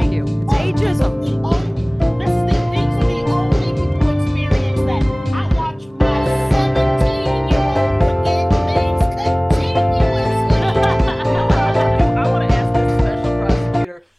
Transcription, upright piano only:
0.01 0.48 D3 medium
0.01 0.34 G3 soft
0.01 0.35 A3 soft
0.01 0.35 D4 medium
0.49 0.75 D3 medium
0.49 0.72 D4 medium
0.74 1.00 D3 medium
0.74 1.00 D4 medium
0.99 1.07 C3 medium
0.99 1.24 G3 soft
0.99 1.24 A3 soft
0.99 1.05 C4 medium
0.99 1.24 D4 soft
1.25 1.74 C3 medium
1.25 1.72 C4 medium
2.00 2.08 E3 medium
2.00 2.72 A#3 medium
2.00 2.73 C4 medium
2.00 2.73 D4 medium
2.00 2.06 E4 loud
2.25 2.73 F3 medium
2.25 2.77 F4 loud
2.75 3.00 D3 medium
2.75 2.98 A#3 soft
2.75 2.99 C4 soft
2.75 2.99 D4 medium
3.00 3.25 A#2 medium
3.00 3.24 A#3 medium
3.26 3.50 D3 medium
3.26 3.52 D4 medium
3.50 3.98 C3 medium
3.50 4.02 C4 medium
4.00 4.48 D3 medium
4.00 4.52 D4 loud
4.50 5.48 C3 medium
4.50 4.75 C4 medium
4.76 5.09 G3 medium
4.76 5.10 C4 soft
4.76 5.10 D4 medium
6.00 6.72 G2 medium
6.00 6.20 D4 loud
6.00 6.20 G4 loud
6.00 6.21 C5 loud
6.00 6.21 E5 loud
6.25 6.45 D4 medium
6.25 6.45 G4 medium
6.25 6.46 C5 medium
6.25 6.46 E5 loud
6.50 6.70 D4 medium
6.50 6.70 G4 medium
6.50 6.70 C5 medium
6.50 6.71 E5 loud
6.75 6.95 D4 loud
6.75 6.95 G4 loud
6.75 6.95 C5 loud
6.75 6.96 E5 loud
7.00 7.20 D4 medium
7.00 7.20 G4 medium
7.00 7.20 C5 medium
7.00 7.20 E5 loud
7.25 7.45 D4 medium
7.25 7.45 G4 medium
7.25 7.45 C5 medium
7.25 7.45 G5 medium
7.50 7.70 D4 medium
7.50 7.70 G4 medium
7.50 7.70 C5 medium
7.50 7.70 E5 loud
7.75 7.95 D4 loud
7.75 7.95 G4 loud
7.75 7.95 C5 medium
7.75 7.96 E5 loud
8.00 8.71 C3 medium
8.00 8.20 C4 loud
8.00 8.20 F4 loud
8.00 8.20 A4 loud
8.00 8.20 F5 loud
8.25 8.45 C4 medium
8.25 8.45 F4 medium
8.25 8.45 A4 medium
8.25 8.45 F5 medium
8.50 8.70 C4 medium
8.50 8.70 F4 medium
8.50 8.70 A4 medium
8.50 8.70 D5 medium
8.75 8.95 C4 loud
8.75 8.95 F4 loud
8.75 8.95 A4 loud
8.75 8.95 F5 loud
9.00 9.20 C4 medium
9.00 9.20 F4 medium
9.00 9.20 A4 medium
9.00 9.20 F5 loud
9.25 9.45 C4 medium
9.25 9.45 F4 medium
9.25 9.45 A4 medium
9.25 9.45 F5 loud
9.50 9.69 C4 medium
9.50 9.70 F4 medium
9.50 9.70 A4 medium
9.50 9.70 F5 medium
9.75 9.95 C4 loud
9.75 9.95 F4 loud
9.75 9.95 A4 loud
9.75 9.95 F5 loud
10.00 10.72 A2 medium
10.00 10.71 E3 medium
10.00 10.20 C4 loud
10.00 10.20 G4 loud
10.00 10.20 A4 loud
10.00 10.20 E5 loud
10.25 10.44 C4 medium
10.25 10.45 G4 medium
10.25 10.45 A4 medium
10.25 10.45 E5 medium
10.50 10.69 C4 medium
10.50 10.70 G4 medium
10.50 10.70 A4 medium
10.50 10.70 E5 medium
10.75 10.94 C4 loud
10.75 10.95 G4 loud
10.75 10.95 A4 loud
10.75 10.95 E5 loud
11.00 11.19 C4 loud
11.00 11.20 G4 medium
11.00 11.20 A4 medium
11.00 11.20 E5 medium
11.25 11.44 C4 medium
11.25 11.44 G4 medium
11.25 11.45 A4 medium
11.25 11.45 D5 loud
11.50 11.69 C4 medium
11.50 11.69 G4 medium
11.50 11.69 A4 medium
11.50 11.70 E5 medium
11.75 11.94 C4 loud
11.75 11.94 G4 loud
11.75 11.95 A4 loud
11.75 11.95 E5 loud
11.99 12.71 A#2 medium
11.99 12.71 F3 medium
11.99 12.19 D4 loud
11.99 12.19 F4 loud
11.99 12.19 A#4 loud
11.99 12.19 F5 loud
12.24 12.44 D4 medium
12.24 12.44 F4 medium
12.24 12.44 A#4 medium
12.24 12.44 C5 loud
12.49 12.69 D4 medium
12.49 12.69 F4 medium
12.49 12.69 A#4 medium
12.49 12.69 F5 medium
12.74 12.94 D4 loud
12.74 12.94 F4 loud
12.74 12.94 A#4 loud
12.74 12.94 F5 loud
12.99 13.18 D4 medium
12.99 13.19 F4 medium
12.99 13.19 A#4 medium
12.99 13.19 E5 medium
13.23 13.43 D4 medium
13.23 13.44 F4 medium
13.23 13.44 A#4 medium
13.23 13.44 D5 loud
13.49 13.68 D4 medium
13.49 13.69 F4 medium
13.49 13.69 A#4 medium
13.49 13.69 F5 medium
13.74 13.85 D4 loud
13.74 13.85 F4 medium
13.74 13.85 A#4 medium
13.74 13.85 F5 loud

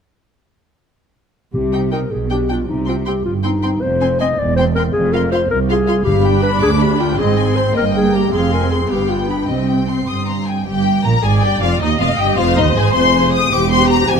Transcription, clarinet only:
1.54 1.90 G4 soft
1.92 2.13 A#4 soft
2.11 2.31 G#4 soft
2.31 2.53 G4 medium
2.51 2.68 F4 soft
2.69 2.87 D#4 medium
2.89 2.97 F4 soft
3.07 3.25 G4 medium
3.25 3.34 F4 medium
3.45 3.83 D#4 medium
3.82 4.20 C5 medium
4.21 4.40 D#5 medium
4.39 4.55 D5 medium
4.56 4.65 C5 medium
4.75 4.84 A#4 medium
4.93 5.15 G#4 medium
5.13 5.31 A#4 medium
5.32 5.50 C5 medium
5.51 5.59 A#4 medium
5.69 6.04 G#4 medium
6.05 6.42 G4 medium
6.43 6.52 B4 medium
6.63 6.71 G#4 medium
6.82 6.99 G4 medium
7.00 7.20 F4 medium
7.19 7.57 G#4 medium
7.56 7.75 C5 medium
7.77 7.85 A#4 medium
7.96 8.16 G#4 medium
8.15 8.36 G4 medium
8.35 8.52 G#4 medium
8.54 8.71 A#4 medium
8.71 8.93 G#4 medium
8.91 9.12 G4 medium
9.10 9.30 F4 medium
9.29 9.51 D4 soft
9.49 10.08 C4 soft

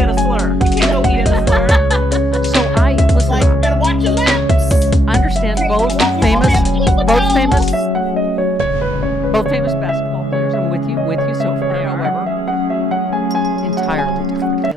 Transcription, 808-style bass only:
0.00 0.58 F#1 loud
0.61 1.02 F#1 loud
1.04 1.25 F#1 loud
1.26 1.46 F#1 loud
1.47 1.68 F#1 loud
1.69 2.73 C#2 loud
2.77 2.97 C#2 loud
2.98 3.08 C#2 loud
3.09 3.40 C#2 loud
3.42 4.45 C#2 loud
4.49 4.70 C#2 loud
4.71 4.92 C#2 loud
4.93 5.13 C#2 loud
5.14 6.02 F#1 loud
6.00 6.21 F#2 loud
6.22 6.43 F#1 loud
6.44 6.54 F#2 loud
6.54 6.86 E1 loud
6.87 7.49 F#1 loud
7.52 7.72 F#1 loud

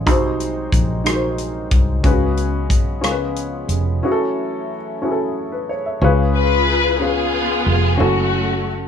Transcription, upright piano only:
0.06 1.02 C3 medium
0.06 0.74 D#4 medium
0.06 0.74 F#4 medium
0.06 0.74 G#4 medium
0.06 0.75 C5 medium
1.04 1.72 D#4 medium
1.04 1.73 F#4 soft
1.04 1.73 G#4 medium
1.04 1.13 A#4 soft
1.14 1.77 C5 medium
2.04 3.00 C#3 medium
2.04 2.72 C#4 medium
2.04 2.11 F4 medium
2.04 2.72 G#4 medium
2.04 2.73 B4 medium
2.11 2.75 F#4 medium
3.01 3.98 C#3 medium
3.01 3.70 C#4 medium
3.01 3.70 F4 medium
3.01 3.71 G#4 medium
3.01 3.10 A#4 soft
3.11 3.75 B4 medium
4.03 4.70 C#4 medium
4.03 4.71 E4 medium
4.03 4.71 F#4 medium
4.03 4.10 G#4 medium
4.11 4.75 A4 medium
5.02 5.69 C#4 medium
5.02 5.70 E4 medium
5.02 5.70 F#4 medium
5.02 5.10 G#4 soft
5.11 5.74 A4 medium
5.52 5.67 B4 medium
5.69 5.84 C#5 medium
5.86 6.17 E5 soft
6.02 6.97 C#3 medium
6.02 6.69 C#4 medium
6.02 6.70 F4 medium
6.02 6.70 G#4 medium
6.02 6.70 B4 medium
7.00 7.67 C#4 medium
7.00 7.68 F4 soft
7.00 7.68 G#4 medium
7.00 7.69 B4 medium
7.97 8.66 C#4 medium
7.97 8.66 E4 medium
7.97 8.67 F#4 medium
7.97 8.67 A4 medium

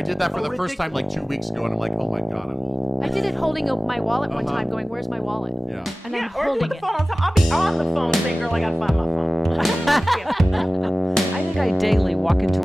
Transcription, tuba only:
0.00 0.60 G1 medium
0.91 1.27 G1 medium
1.30 2.40 A1 medium
2.43 3.53 C2 medium
3.58 3.93 A1 medium
3.95 4.35 A1 medium
4.33 4.86 B1 medium
4.91 5.81 B1 medium
7.37 8.47 E2 medium
8.51 8.86 E2 loud
8.89 9.99 E2 loud
10.40 11.51 F#2 medium
11.55 12.27 F#2 loud
12.30 12.63 F#2 medium

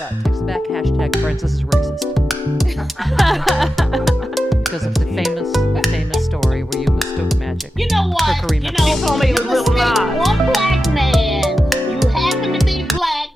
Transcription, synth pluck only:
0.00 0.51 C5 medium
0.55 0.96 A4 medium
0.99 1.14 A4 medium
1.14 1.74 G4 medium
1.73 3.54 D5 loud
3.49 3.90 C5 medium
3.93 4.07 C5 medium
4.08 4.35 B4 medium
4.37 4.92 C5 medium
5.25 5.53 B4 loud
5.54 6.15 B4 loud
6.14 8.45 A4 medium
9.67 9.94 B4 medium
9.96 10.37 A4 loud
10.40 11.12 E5 loud
11.13 11.44 E5 loud
11.43 11.70 D5 loud
11.72 12.86 C5 medium

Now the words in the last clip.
uh, texted back hashtag Frances is racist. because of the famous the famous story where you mistook magic. You know what? For Kareem you know, Abdul-Jabbar. told me it was Lil mistake Nas. one black man. You happen to be black,